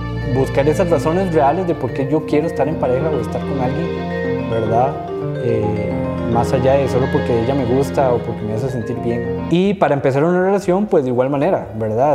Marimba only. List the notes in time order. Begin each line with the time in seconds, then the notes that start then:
Already playing: A5
0.09 A4
0.21 D5
0.35 C5
0.48 A#4
0.63 A5
0.77 C5
0.92 A#4
1.05 D5
1.19 C5
1.33 A4
1.46 A#4
1.60 A5
1.75 A4
1.89 D5
2.03 C5
2.17 A#4
2.31 F5
2.44 C5
2.58 A#4
2.72 D5
2.85 C5
3.00 G4
3.14 A#4
3.29 F5
3.42 G4
3.55 D5
3.69 C5
3.85 A#4
3.98 F5
4.11 C5
4.25 A#4
4.39 D5
4.53 C5
4.67 G4
4.81 A#4
4.94 F5
5.08 G4
5.22 D5
5.35 C5
5.49 C5
5.63 G#5
5.76 D5
5.91 C5
6.04 D#5
6.18 D5
6.32 G#4
6.46 C5
6.59 G#5
6.74 G#4
6.88 D#5
7.01 D5
7.16 C5
7.30 G#5
7.43 D5
7.58 C5
7.71 D#5
7.85 D5
7.98 G#4
8.12 C5
8.26 G#5
8.40 G#4
8.54 D#5
8.68 D5
8.81 A#4
8.96 F5
9.10 C5
9.24 A#4
9.37 D5